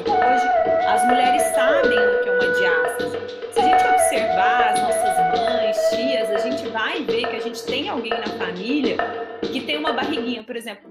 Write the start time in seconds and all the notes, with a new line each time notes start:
0.06 G#5, bombo low, cowbell, djembe slap, djembe bass, shekere
0.13 F#5
0.22 bombo rim, djembe slap
0.36 cowbell
0.51 E5, djembe tone
0.65 E5, bombo low, cowbell, djembe slap, djembe bass
0.80 F#5, djembe slap, shekere
0.94 cowbell
1.09 bombo rim, cowbell, djembe slap, djembe tone
1.23 bombo rim, bombo low, djembe bass, shekere
1.38 E5, bombo rim, cowbell, djembe slap
1.53 E5, shekere
1.67 C#5, cowbell, djembe tone
1.81 B4, bombo low, cowbell, djembe slap, djembe bass, shekere
1.97 bombo rim, djembe slap
2.13 cowbell
2.25 B4, djembe tone
2.40 bombo low, cowbell, djembe slap, djembe bass, shekere
2.56 djembe slap, shekere
2.70 cowbell
2.85 bombo rim, cowbell, djembe slap, djembe tone
2.99 bombo rim, bombo low, djembe bass, shekere
3.14 bombo rim, cowbell, djembe slap
3.28 shekere
3.42 cowbell, djembe tone
3.56 G#5, bombo low, cowbell, djembe slap, djembe bass, shekere
3.61 F#5
3.73 bombo rim, djembe slap
3.86 cowbell
3.99 E5, djembe tone
4.14 E5, bombo low, cowbell, djembe slap, djembe bass, shekere
4.28 F#5, djembe slap, shekere
4.45 cowbell
4.59 bombo rim, cowbell, djembe slap, djembe tone
4.74 bombo rim, bombo low, djembe bass, shekere
4.87 E5, bombo rim, cowbell, djembe slap
5.02 F#5, shekere
5.15 F#5, cowbell, djembe tone
5.31 E5, bombo low, cowbell, djembe bass
5.35 shekere
5.48 bombo rim, djembe slap, shekere
5.62 cowbell
5.75 E5, bombo rim, djembe slap, djembe tone
5.92 bombo low, cowbell, shekere
6.06 djembe slap
6.21 bombo rim, cowbell
6.35 bombo rim, cowbell, djembe slap, djembe tone
6.50 bombo low, djembe slap, djembe bass, shekere
6.65 cowbell, djembe slap, shekere
6.80 djembe slap
6.94 bombo rim, cowbell, djembe slap, djembe tone, shekere
7.08 bombo low, cowbell, djembe slap, djembe bass, shekere
7.24 bombo rim, djembe slap
7.38 cowbell
7.53 djembe tone
7.68 bombo low, cowbell, djembe slap, djembe bass, shekere
7.82 djembe slap, shekere
7.97 cowbell
8.11 bombo rim, cowbell, djembe slap, djembe tone
8.26 bombo rim, bombo low, djembe bass, shekere
8.40 bombo rim, cowbell, djembe slap
8.56 shekere
8.69 cowbell, djembe tone
8.84 bombo low, cowbell, djembe slap, djembe bass, shekere
8.99 bombo rim, djembe slap
9.14 cowbell
9.29 djembe tone
9.42 bombo low, cowbell, djembe slap, djembe bass, shekere
9.59 djembe slap, shekere
9.73 cowbell
9.87 bombo rim, cowbell, djembe slap, djembe tone
10.01 bombo rim, bombo low, djembe bass, shekere
10.16 bombo rim, cowbell, djembe slap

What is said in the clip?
Então, hoje, as mulheres sabem o que é uma diástase. Se a gente observar as nossas mães, tias, a gente vai ver que a gente tem alguém na família que tem uma barriguinha, por exemplo.